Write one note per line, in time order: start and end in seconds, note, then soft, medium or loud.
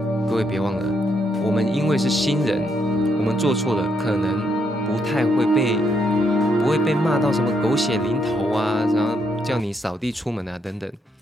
0.00 3.70 A#2 medium
0.00 3.72 G3 medium
0.00 9.60 D#4 medium
0.00 9.60 A#4 medium
0.00 5.35 D5 medium
0.00 9.60 A#5 medium
3.71 9.60 A#2 medium
3.88 9.60 G#3 medium
4.62 9.60 F4 medium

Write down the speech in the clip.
各位别忘了，我们因为是新人，我们做错了，可能不太会被不会被骂到什么狗血淋头啊，然后叫你扫地出门啊等等。